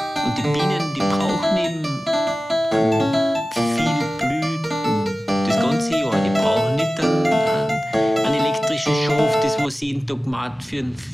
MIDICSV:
0, 0, Header, 1, 2, 480
1, 0, Start_track
1, 0, Key_signature, -1, "minor"
1, 0, Tempo, 854701
1, 566, Time_signature, 3, 2, 24, 8
1, 3934, Tempo, 928793
1, 4894, Tempo, 983607
1, 5282, End_track
2, 0, Start_track
2, 0, Title_t, "Harpsichord"
2, 0, Program_c, 0, 6
2, 0, Note_on_c, 0, 63, 41
2, 0, Note_on_c, 0, 67, 49
2, 90, Note_off_c, 0, 63, 0
2, 90, Note_on_c, 0, 62, 47
2, 91, Note_on_c, 0, 79, 54
2, 96, Note_off_c, 0, 67, 0
2, 212, Note_on_c, 0, 82, 59
2, 218, Note_off_c, 0, 79, 0
2, 249, Note_on_c, 0, 50, 49
2, 259, Note_off_c, 0, 62, 0
2, 333, Note_on_c, 0, 67, 53
2, 337, Note_off_c, 0, 82, 0
2, 416, Note_off_c, 0, 50, 0
2, 449, Note_on_c, 0, 74, 55
2, 456, Note_off_c, 0, 67, 0
2, 557, Note_off_c, 0, 74, 0
2, 563, Note_on_c, 0, 43, 63
2, 564, Note_on_c, 0, 74, 59
2, 677, Note_on_c, 0, 82, 68
2, 688, Note_off_c, 0, 74, 0
2, 716, Note_off_c, 0, 43, 0
2, 725, Note_on_c, 0, 62, 51
2, 802, Note_on_c, 0, 64, 52
2, 804, Note_off_c, 0, 82, 0
2, 890, Note_off_c, 0, 62, 0
2, 923, Note_on_c, 0, 82, 63
2, 928, Note_off_c, 0, 64, 0
2, 1035, Note_on_c, 0, 74, 55
2, 1049, Note_off_c, 0, 82, 0
2, 1161, Note_on_c, 0, 64, 49
2, 1166, Note_off_c, 0, 74, 0
2, 1198, Note_on_c, 0, 62, 50
2, 1269, Note_off_c, 0, 62, 0
2, 1276, Note_on_c, 0, 62, 47
2, 1289, Note_off_c, 0, 64, 0
2, 1401, Note_off_c, 0, 62, 0
2, 1405, Note_on_c, 0, 64, 50
2, 1525, Note_off_c, 0, 64, 0
2, 1525, Note_on_c, 0, 45, 71
2, 1528, Note_on_c, 0, 73, 59
2, 1640, Note_on_c, 0, 81, 69
2, 1653, Note_off_c, 0, 73, 0
2, 1682, Note_off_c, 0, 45, 0
2, 1685, Note_on_c, 0, 61, 48
2, 1761, Note_on_c, 0, 64, 57
2, 1770, Note_off_c, 0, 81, 0
2, 1855, Note_off_c, 0, 61, 0
2, 1883, Note_on_c, 0, 81, 57
2, 1891, Note_off_c, 0, 64, 0
2, 2000, Note_on_c, 0, 74, 67
2, 2002, Note_on_c, 0, 46, 69
2, 2007, Note_off_c, 0, 81, 0
2, 2122, Note_on_c, 0, 77, 70
2, 2131, Note_off_c, 0, 74, 0
2, 2161, Note_off_c, 0, 46, 0
2, 2169, Note_on_c, 0, 62, 51
2, 2250, Note_on_c, 0, 70, 59
2, 2252, Note_off_c, 0, 77, 0
2, 2337, Note_off_c, 0, 62, 0
2, 2364, Note_on_c, 0, 77, 60
2, 2375, Note_off_c, 0, 70, 0
2, 2485, Note_on_c, 0, 74, 67
2, 2492, Note_off_c, 0, 77, 0
2, 2606, Note_on_c, 0, 70, 59
2, 2612, Note_off_c, 0, 74, 0
2, 2643, Note_on_c, 0, 62, 53
2, 2721, Note_on_c, 0, 69, 47
2, 2733, Note_off_c, 0, 70, 0
2, 2814, Note_off_c, 0, 62, 0
2, 2842, Note_on_c, 0, 70, 54
2, 2844, Note_off_c, 0, 69, 0
2, 2965, Note_off_c, 0, 70, 0
2, 2967, Note_on_c, 0, 43, 59
2, 2968, Note_on_c, 0, 74, 55
2, 3089, Note_on_c, 0, 76, 69
2, 3093, Note_off_c, 0, 74, 0
2, 3121, Note_off_c, 0, 43, 0
2, 3129, Note_on_c, 0, 58, 56
2, 3210, Note_on_c, 0, 70, 55
2, 3213, Note_off_c, 0, 76, 0
2, 3294, Note_off_c, 0, 58, 0
2, 3326, Note_on_c, 0, 76, 57
2, 3333, Note_off_c, 0, 70, 0
2, 3437, Note_on_c, 0, 73, 63
2, 3441, Note_on_c, 0, 43, 62
2, 3445, Note_off_c, 0, 76, 0
2, 3567, Note_off_c, 0, 73, 0
2, 3568, Note_on_c, 0, 76, 72
2, 3599, Note_off_c, 0, 43, 0
2, 3609, Note_on_c, 0, 57, 56
2, 3688, Note_on_c, 0, 69, 58
2, 3694, Note_off_c, 0, 76, 0
2, 3779, Note_off_c, 0, 57, 0
2, 3814, Note_on_c, 0, 76, 57
2, 3817, Note_off_c, 0, 69, 0
2, 3937, Note_off_c, 0, 76, 0
2, 3941, Note_on_c, 0, 41, 65
2, 3943, Note_on_c, 0, 74, 53
2, 4061, Note_on_c, 0, 77, 69
2, 4062, Note_off_c, 0, 74, 0
2, 4090, Note_off_c, 0, 41, 0
2, 4095, Note_on_c, 0, 57, 49
2, 4174, Note_on_c, 0, 69, 47
2, 4181, Note_off_c, 0, 77, 0
2, 4260, Note_off_c, 0, 57, 0
2, 4290, Note_on_c, 0, 77, 52
2, 4297, Note_off_c, 0, 69, 0
2, 4409, Note_off_c, 0, 77, 0
2, 4415, Note_on_c, 0, 45, 58
2, 4415, Note_on_c, 0, 73, 47
2, 4532, Note_on_c, 0, 76, 71
2, 4538, Note_off_c, 0, 73, 0
2, 4567, Note_off_c, 0, 45, 0
2, 4574, Note_on_c, 0, 57, 42
2, 4651, Note_on_c, 0, 69, 46
2, 4657, Note_off_c, 0, 76, 0
2, 4741, Note_off_c, 0, 57, 0
2, 4774, Note_on_c, 0, 76, 46
2, 4778, Note_off_c, 0, 69, 0
2, 4893, Note_on_c, 0, 50, 58
2, 4893, Note_on_c, 0, 74, 49
2, 4897, Note_off_c, 0, 76, 0
2, 5009, Note_on_c, 0, 77, 48
2, 5019, Note_off_c, 0, 74, 0
2, 5049, Note_off_c, 0, 50, 0
2, 5051, Note_on_c, 0, 57, 46
2, 5124, Note_on_c, 0, 69, 49
2, 5137, Note_off_c, 0, 77, 0
2, 5221, Note_off_c, 0, 57, 0
2, 5246, Note_on_c, 0, 77, 43
2, 5256, Note_off_c, 0, 69, 0
2, 5282, Note_off_c, 0, 77, 0
2, 5282, End_track
0, 0, End_of_file